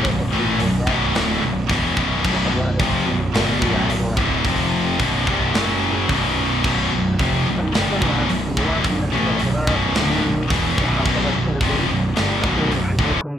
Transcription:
<<
  \new Staff \with { instrumentName = "Distorted electric guitar" } { \clef bass \time 4/4 \key b \phrygian \tempo 4 = 109 <b,, fis,>8 <a, e a>8 <b,, fis,>8 <b,, fis, b,>8 <d, a, d>8 <b,, fis,>8 <e, b, e>8 <b,, fis, b,>8 | <b,, fis, b,>8 <b,, fis,>8 <eis, c eis>8 <b,, fis,>8 <g, d g>8 <b,, fis, b,>8 <b,, fis,>8 <d, a, d>8 | <f, c f>4 <b,, fis, b,>8 <c, g, c>8 <fis, cis fis>4 <b,, fis, b,>4 | <b,, fis, b,>8 <b,, fis,>8 <eis, c eis>8 <b,, fis,>8 <g, d g>8 <b,, fis, b,>8 <b,, fis,>8 <d, a, d>8 |
<b,, fis,>8 <a, e a>8 <b,, fis,>8 <b,, fis, b,>8 <d, a, d>8 <b,, fis,>8 <e, b, e>8 <b,, fis, b,>8 | <b,, fis, b,>8 <b,, fis,>8 <eis, c eis>8 <b,, fis,>8 <g, d g>8 <b,, fis, b,>8 <b,, fis,>8 <d, a, d>8 | }
  \new Staff \with { instrumentName = "Distorted electric guitar" } { \clef bass \time 4/4 \key b \phrygian <b,, fis,>8 <a, e a>8 <b,, fis,>8 <b,, fis, b,>8 <d, a, d>8 <b,, fis,>8 <e, b, e>8 <b,, fis, b,>8 | <b,, fis, b,>8 <b,, fis,>8 <eis, c eis>8 <b,, fis,>8 <g, d g>8 <b,, fis, b,>8 <b,, fis,>8 <d, a, d>8 | <f, c f>4 <b,, fis, b,>8 <c, g, c>8 <fis, cis fis>4 <b,, fis, b,>4 | <b,, fis, b,>8 <b,, fis,>8 <eis, c eis>8 <b,, fis,>8 <g, d g>8 <b,, fis, b,>8 <b,, fis,>8 <d, a, d>8 |
<b,, fis,>8 <a, e a>8 <b,, fis,>8 <b,, fis, b,>8 <d, a, d>8 <b,, fis,>8 <e, b, e>8 <b,, fis, b,>8 | <b,, fis, b,>8 <b,, fis,>8 <eis, c eis>8 <b,, fis,>8 <g, d g>8 <b,, fis, b,>8 <b,, fis,>8 <d, a, d>8 | }
  \new Staff \with { instrumentName = "Overdriven electric guitar" } { \clef bass \time 4/4 \key b \phrygian <b,, fis,>8 <a, e a>8 <b,, fis,>8 <b,, fis, b,>8 <d, a, d>8 <b,, fis,>8 <e, b, e>8 <b,, fis, b,>8 | <b,, fis, b,>8 <b,, fis,>8 <eis, c eis>8 <b,, fis,>8 <g, d g>8 <b,, fis, b,>8 <b,, fis,>8 <d, a, d>8 | <f, c f>4 <b,, fis, b,>8 <c, g, c>8 <fis, cis fis>4 <b,, fis, b,>4 | <b,, fis, b,>8 <b,, fis,>8 <eis, c eis>8 <b,, fis,>8 <g, d g>8 <b,, fis, b,>8 <b,, fis,>8 <d, a, d>8 |
<b,, fis,>8 <a, e a>8 <b,, fis,>8 <b,, fis, b,>8 <d, a, d>8 <b,, fis,>8 <e, b, e>8 <b,, fis, b,>8 | <b,, fis, b,>8 <b,, fis,>8 <eis, c eis>8 <b,, fis,>8 <g, d g>8 <b,, fis, b,>8 <b,, fis,>8 <d, a, d>8 | }
  \new Staff \with { instrumentName = "Picked electric bass" } { \clef bass \time 4/4 \key b \phrygian b,,,8 a,,8 b,,,8 b,,,8 d,,8 b,,,8 e,,8 b,,,8 | b,,,8 b,,,8 eis,,8 b,,,8 g,,8 b,,,8 b,,,8 d,,8 | f,,4 b,,,8 c,,8 fis,,4 b,,,4 | b,,,8 b,,,8 eis,,8 b,,,8 g,,8 b,,,8 b,,,8 d,,8 |
b,,,8 a,,8 b,,,8 b,,,8 d,,8 b,,,8 e,,8 b,,,8 | b,,,8 b,,,8 eis,,8 b,,,8 g,,8 b,,,8 b,,,8 d,,8 | }
  \new DrumStaff \with { instrumentName = "Drums" } \drummode { \time 4/4 <hho bd>4 hho8 bd8 <hho sn>4 <hho bd sn>8 bd8 | <cymc bd>4 <hho bd>4 <hho sn>8 bd8 hho8 bd8 | <hho bd>4 <hho bd>8 bd8 <hho sn>4 <hho bd>4 | <cymc bd>4 <hho bd>4 <hho sn>8 bd8 hho8 bd8 |
<hho bd>4 hho8 bd8 <hho sn>4 <hho bd sn>8 bd8 | <cymc bd>4 <hho bd>4 <hho sn>8 bd8 hho8 bd8 | }
>>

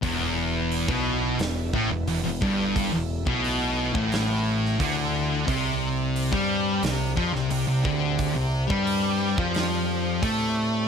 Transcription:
<<
  \new Staff \with { instrumentName = "Tonewheel organ" } { \time 4/4 \key e \phrygian \tempo 4 = 88 <e e'>1~ | <e e'>1 | <c' d''>1~ | <c' d''>1 | }
  \new Staff \with { instrumentName = "Tonewheel organ" } { \time 4/4 \key e \phrygian b1 | a1 | g'1~ | g'1 | }
  \new Staff \with { instrumentName = "Distorted electric guitar" } { \clef bass \time 4/4 \key e \phrygian e,4~ e,16 b,8. e,8 a,16 e,16 e,16 e,16 g,8~ | g,16 e,8 b,4 a,4~ a,16 d4 | c4~ c16 g8. c8 f16 c16 c16 c16 d8~ | d16 c8 g4 f4~ f16 a4 | }
  \new Staff \with { instrumentName = "Distorted electric guitar" } { \clef bass \time 4/4 \key e \phrygian e,4~ e,16 b,8. e,8 a,16 e,16 e,16 e,16 g,8~ | g,16 e,8 b,4 a,4~ a,16 d4 | c4~ c16 g8. c8 f16 c16 c16 c16 d8~ | d16 c8 g4 f4~ f16 a4 | }
  \new Staff \with { instrumentName = "Distorted electric guitar" } { \clef bass \time 4/4 \key e \phrygian e,4~ e,16 b,8. e,8 a,16 e,16 e,16 e,16 g,8~ | g,16 e,8 b,4 a,4~ a,16 d4 | c4~ c16 g8. c8 f16 c16 c16 c16 d8~ | d16 c8 g4 f4~ f16 a4 | }
  \new Staff \with { instrumentName = "Picked electric bass" } { \clef bass \time 4/4 \key e \phrygian e,,4~ e,,16 b,,8. e,,8 a,,16 e,,16 e,,16 e,,16 g,,8~ | g,,16 e,,8 b,,4 a,,4~ a,,16 d,4 | c,4~ c,16 g,8. c,8 f,16 c,16 c,16 c,16 d,8~ | d,16 c,8 g,4 f,4~ f,16 a,4 | }
  \new DrumStaff \with { instrumentName = "Drums" } \drummode { \time 4/4 <hho bd>4 hho16 bd8. <hho sn>8 bd8 hho8 bd8 | <hho bd>8. bd16 hho8. bd16 <hho sn>8. sn16 <hho bd>4 | <hho bd>4 hho16 bd8. <hho sn>8 bd16 sn16 hho8 bd8 | <hho bd>8. bd16 hho8. bd16 <hho sn>4 <hho bd>4 | }
>>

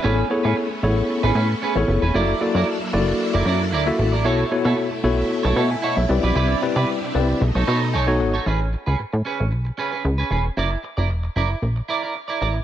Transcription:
<<
  \new Staff \with { instrumentName = "Clean electric guitar" } { \time 4/4 \key a \lydian \tempo 4 = 114 <cis' gis' b'>8 r16 <cis' gis' b'>16 r4 r16 <cis' gis' b'>16 <cis' gis' b'>16 r16 <cis' gis' b'>8 r16 <cis' gis' b'>16 | <e' ais' d''>8 r16 <e' ais' d''>16 r4 r16 <e' ais' d''>16 <e' ais' d''>16 r16 <e' ais' d''>8 r16 <e' ais' d''>16 | <e' a' cis''>8 r16 <e' a' cis''>16 r4 r16 <e' a' cis''>16 <e' a' cis''>16 r16 <e' a' cis''>8 r16 <e' b' d''>16 | <e' b' d''>8 r16 <e' b' d''>16 r4 r16 <dis' a' cis''>16 <dis' a' cis''>8 <dis' a' cis''>8 r16 <dis' a' cis''>16 |
<cis' gis' b'>8 r16 <cis' gis' b'>16 r8 <cis' gis' b'>8 r8 <cis' gis' b'>16 <cis' gis' b'>16 r16 <cis' gis' b'>16 <cis' gis' b'>16 r16 | <e' ais' d''>8 r16 <e' ais' d''>16 r8 <e' ais' d''>8 r8 <e' ais' d''>16 <e' ais' d''>16 r16 <e' ais' d''>16 <e' ais' d''>16 r16 | }
  \new Staff \with { instrumentName = "Tine electric piano" } { \time 4/4 \key a \lydian << { r1 | r1 | r2 r8 <dis'' fis''>16 <e'' gis''>16 <dis'' fis''>16 <cis'' e''>8 r16 | r2 r8 b''8 gis''8 fis''8 |
r1 | r1 | } \\ { <b e' gis' a' cis''>16 r16 <b e' gis' a' cis''>8. r16 <b e' gis' a' cis''>4~ <b e' gis' a' cis''>16 r8 <b e' gis' a' cis''>8 r16 | <ais e' fis' a' d''>16 r16 <ais e' fis' a' d''>8. r16 <ais e' fis' a' d''>4~ <ais e' fis' a' d''>16 r8 <ais e' fis' a' e''>8 r16 | <b e' fis' a' cis''>16 r16 <b e' fis' a' cis''>8. r16 <b e' fis' a' cis''>4~ <b e' fis' a' cis''>16 r8. <c' e' g' b' d''>8~ | <c' e' g' b' d''>16 r16 <c' e' g' b' d''>8. r16 <c' e' g' b' d''>8 r4 r16 <b dis' fis' a' cis''>8 r16 |
r1 | r1 | } >> }
  \new Staff \with { instrumentName = "String machine" } { \time 4/4 \key a \lydian << { cis'1 | ais1 | e'1~ | e'2 dis'2 |
r1 | r1 | } \\ { <a b>1 | <fis d' e' a'>1 | <b, a>2.~ <b, a>8 <c g d'>8~ | <c g d'>2 a2 |
r1 | r1 | } >> }
  \new Staff \with { instrumentName = "Analog synth bass" } { \clef bass \time 4/4 \key a \lydian a,,8 r16 a,16 r8 a,,8 r16 a,,16 a,8 r16 a,,16 fis,,16 e,,16 | fis,,8 r16 fis,16 r8 fis,,8 r16 fis,,16 fis,8 d,8 a,,8 | b,,8 r16 b,16 r8 b,,8 r16 b,,16 b,8 r16 b,,16 c,16 b,,16 | c,8 r16 c16 r8 c,8 b,,16 b,,16 b,8 b,,8 gis,,8 |
a,,8. cis,16 r16 a,16 r16 a,,16 b,,8 r8 cis,8 e,,8 | fis,,8 r16 fis,,16 e,,8 fis,,8 ais,,8 r4 a,,8 | }
>>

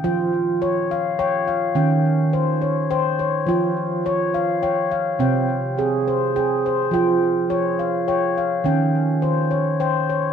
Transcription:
<<
  \new Staff \with { instrumentName = "Handpan" } { \time 6/8 \key f \minor \tempo 4. = 70 << { g''4. f''8 g''8 f''8 | g''4. des''8 g''8 des''8 | g''4. f''8 g''8 f''8 | g''4. c''8 g''8 c''8 |
g''4. f''8 g''8 f''8 | g''4. des''8 g''8 des''8 | } \\ { f'4 des''4 des''4 | des'4 c''4 c''4 | f'4 des''4 des''4 | c'4 aes'4 aes'4 |
f'4 des''4 des''4 | des'4 c''4 c''4 | } >> }
  \new Staff \with { instrumentName = "Handpan" } { \clef bass \time 6/8 \key f \minor f2. | ees2. | f2. | c2. |
f2. | ees2. | }
>>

